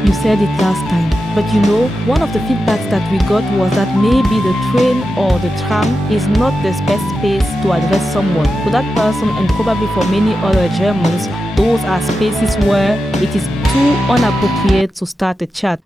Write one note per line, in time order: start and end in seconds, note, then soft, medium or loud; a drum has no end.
0.00 1.10 D3 medium
0.00 1.11 D4 medium
0.00 1.11 F#4 medium
0.00 1.11 A4 medium
0.07 0.31 C2 medium
0.07 0.59 D3 medium
0.07 0.35 A3 medium
0.07 0.33 D4 medium
0.07 0.60 A5 loud
0.07 kick loud
0.07 open hi-hat medium
0.32 0.57 D2 medium
0.32 0.61 D4 medium
0.36 0.60 A3 medium
0.58 0.84 D2 medium
0.58 1.10 D3 medium
0.58 0.87 A3 medium
0.58 0.85 D4 medium
0.58 0.88 B5 loud
0.58 snare loud
0.58 open hi-hat medium
0.86 1.11 A1 medium
0.86 1.11 A3 medium
0.86 1.11 D4 medium
0.86 1.09 A5 medium
1.09 1.36 A1 medium
1.09 3.20 A2 medium
1.09 2.15 A2 medium
1.09 3.20 E3 medium
1.09 1.92 E3 medium
1.09 1.89 A3 loud
1.09 3.20 C4 medium
1.09 3.21 E4 medium
1.09 3.21 A4 medium
1.09 1.85 A5 medium
1.09 kick loud
1.09 open hi-hat medium
1.37 1.62 A1 medium
1.51 snare soft
1.63 1.88 A1 medium
1.63 snare loud
1.63 open hi-hat medium
1.89 2.14 A1 medium
1.89 2.16 E3 medium
1.89 2.17 A3 medium
2.15 2.41 A1 medium
2.15 2.68 A2 medium
2.15 2.42 E3 medium
2.15 2.41 A3 medium
2.15 2.70 G5 medium
2.15 kick loud
2.15 open hi-hat soft
2.42 2.67 A1 medium
2.42 2.68 E3 medium
2.42 2.69 A3 medium
2.68 2.93 G2 medium
2.68 3.19 A2 medium
2.68 2.96 E3 medium
2.68 2.94 A3 medium
2.68 2.95 E5 medium
2.68 snare loud
2.68 open hi-hat medium
2.94 3.19 A1 medium
2.94 3.21 E3 medium
2.94 3.19 A3 medium
2.94 3.19 A5 medium
3.17 3.71 C2 medium
3.17 5.29 C3 medium
3.17 4.23 C3 medium
3.17 5.29 G3 medium
3.17 3.45 G5 medium
3.17 kick loud
3.17 open hi-hat medium
3.22 4.01 G3 medium
3.22 5.30 C4 medium
3.22 3.98 C4 medium
3.22 5.31 E4 medium
3.22 5.31 G4 medium
3.43 3.72 F#5 medium
3.70 3.98 C2 medium
3.70 3.98 G5 medium
3.70 snare loud
3.70 open hi-hat medium
3.96 4.24 C2 medium
3.96 4.25 C4 medium
3.96 5.03 C6 loud
4.01 4.25 G3 medium
4.12 kick medium
4.24 4.50 A1 medium
4.24 4.78 C3 medium
4.24 4.54 G3 medium
4.24 4.52 C4 medium
4.24 kick medium
4.24 open hi-hat medium
4.50 4.75 C2 medium
4.50 4.80 C4 medium
4.55 4.80 G3 medium
4.76 5.02 C2 medium
4.76 snare loud
4.76 open hi-hat medium
4.80 5.30 C3 medium
4.80 5.06 G3 medium
4.80 5.03 C4 medium
5.01 5.29 A1 medium
5.01 5.29 C4 medium
5.01 5.31 A5 medium
5.07 5.31 G3 medium
5.29 5.55 G1 medium
5.29 7.39 G2 medium
5.29 6.34 G2 medium
5.29 7.37 D3 medium
5.29 6.11 D3 medium
5.29 7.38 G3 medium
5.29 6.09 G3 medium
5.29 7.40 B3 medium
5.29 7.40 D4 medium
5.29 7.41 G4 medium
5.29 6.08 G5 medium
5.29 kick loud
5.29 open hi-hat medium
5.55 5.81 G1 medium
5.70 snare soft
5.82 6.08 G1 medium
5.82 snare loud
5.82 open hi-hat medium
6.09 6.34 G1 medium
6.09 6.35 D3 medium
6.09 6.36 G3 medium
6.35 6.60 G1 medium
6.35 6.86 G2 medium
6.35 6.62 D3 medium
6.35 6.61 G3 medium
6.35 6.90 A5 loud
6.35 kick loud
6.35 open hi-hat medium
6.60 6.86 G1 medium
6.60 6.87 D3 medium
6.60 6.88 G3 medium
6.87 7.13 E2 medium
6.87 7.38 G2 medium
6.87 7.14 D3 medium
6.87 7.12 G3 medium
6.87 7.18 B5 loud
6.87 snare loud
6.87 open hi-hat soft
7.14 7.39 C2 medium
7.14 7.39 D3 medium
7.14 7.38 G3 medium
7.14 7.42 G5 medium
7.39 7.90 D2 medium
7.39 9.49 D3 medium
7.39 8.44 D3 medium
7.39 9.50 A3 medium
7.39 8.19 A3 medium
7.39 9.50 D4 medium
7.39 8.17 D4 loud
7.39 9.50 F#4 medium
7.39 8.19 F#5 medium
7.39 kick loud
7.39 open hi-hat medium
7.80 snare soft
7.92 8.17 D2 medium
7.92 snare loud
7.92 open hi-hat medium
8.18 8.44 D2 medium
8.18 8.45 A3 medium
8.18 8.45 D4 medium
8.44 8.70 C2 medium
8.44 8.97 D3 medium
8.44 8.73 A3 medium
8.44 8.71 D4 medium
8.44 8.97 A5 loud
8.44 kick loud
8.44 open hi-hat medium
8.70 8.96 D2 medium
8.70 8.98 A3 medium
8.70 8.99 D4 medium
8.95 9.22 D2 medium
8.95 9.48 D3 medium
8.95 9.25 A3 medium
8.95 9.25 B5 loud
8.95 snare loud
8.95 open hi-hat medium
9.00 9.22 D4 medium
9.22 9.48 A1 medium
9.22 9.50 A3 medium
9.22 9.48 D4 medium
9.22 9.46 C6 loud
9.47 9.74 A1 medium
9.47 11.57 A2 medium
9.47 10.51 A2 medium
9.47 11.56 E3 medium
9.47 10.27 E3 medium
9.47 11.57 A3 medium
9.47 11.58 C4 medium
9.47 10.29 B5 loud
9.47 kick loud
9.47 open hi-hat medium
9.51 10.27 A3 loud
9.51 11.59 E4 medium
9.74 10.00 A1 medium
10.01 10.26 A1 medium
10.01 snare loud
10.01 open hi-hat soft
10.27 10.52 A1 medium
10.27 10.52 E3 medium
10.27 10.53 A3 medium
10.27 10.55 A5 medium
10.52 10.78 A1 medium
10.52 11.04 A2 medium
10.52 10.80 E3 medium
10.52 10.79 A3 medium
10.52 11.34 G5 loud
10.52 kick loud
10.52 open hi-hat medium
10.78 11.03 A1 medium
10.78 11.04 E3 medium
10.78 11.06 A3 medium
11.04 11.30 G2 medium
11.04 11.56 A2 medium
11.04 11.31 E3 medium
11.04 11.29 A3 medium
11.04 snare loud
11.04 open hi-hat medium
11.30 11.56 A1 medium
11.30 11.57 E3 medium
11.30 11.56 A3 medium
11.30 11.56 A5 medium
11.56 12.07 D2 medium
11.56 13.64 D3 medium
11.56 12.60 D3 medium
11.56 13.65 A3 medium
11.56 12.36 A3 loud
11.56 13.65 C4 medium
11.56 12.34 D4 loud
11.56 13.65 F#4 medium
11.56 12.05 F#5 medium
11.56 kick loud
11.56 open hi-hat medium
12.09 12.34 D2 medium
12.09 snare loud
12.09 open hi-hat medium
12.34 12.60 D2 medium
12.34 12.61 A3 medium
12.34 12.62 D4 medium
12.34 12.60 E5 medium
12.48 kick medium
12.59 12.86 C2 medium
12.59 13.13 D3 medium
12.59 12.88 A3 medium
12.59 13.38 D5 loud
12.59 kick medium
12.59 open hi-hat medium
12.63 12.87 D4 medium
12.87 13.12 D2 medium
12.87 13.13 A3 medium
12.87 13.14 D4 medium
13.13 13.38 D2 medium
13.13 13.64 D3 medium
13.13 13.39 A3 medium
13.13 13.37 D4 medium
13.13 snare loud
13.13 open hi-hat medium
13.38 13.64 B1 medium
13.38 13.64 A3 medium
13.38 13.63 D4 medium
13.64 13.84 C2 medium
13.64 14.81 C3 medium
13.64 14.15 C3 medium
13.64 14.16 E3 medium
13.64 13.92 G3 loud
13.64 14.43 G3 medium
13.64 13.91 C4 loud
13.64 14.41 C4 medium
13.64 13.90 E4 loud
13.64 14.13 B5 loud
13.64 kick loud
13.64 crash loud
13.64 tambourine soft
13.64 crash medium
13.78 tambourine soft
13.90 14.09 C2 medium
13.90 14.17 G3 medium
13.90 14.17 C4 medium
13.90 14.18 E4 medium
13.90 tambourine soft
14.04 tambourine soft
14.15 14.35 C2 medium
14.15 14.81 C3 medium
14.15 14.68 E3 medium
14.15 14.45 G3 loud
14.15 14.43 C4 loud
14.15 14.42 E4 loud
14.15 14.69 B5 loud
14.15 snare loud
14.15 tambourine loud
14.15 crash medium
14.31 tambourine soft
14.41 14.61 A1 medium
14.41 14.81 G3 medium
14.41 14.68 G3 medium
14.41 14.81 C4 medium
14.41 14.68 C4 medium
14.41 14.69 E4 medium
14.41 tambourine medium
14.56 tambourine medium
14.67 14.81 E2 loud
14.67 14.81 E3 medium
14.67 14.81 G3 medium
14.67 14.81 C4 medium
14.67 14.81 E4 medium
14.67 14.81 G5 loud
14.67 kick loud
14.67 crash medium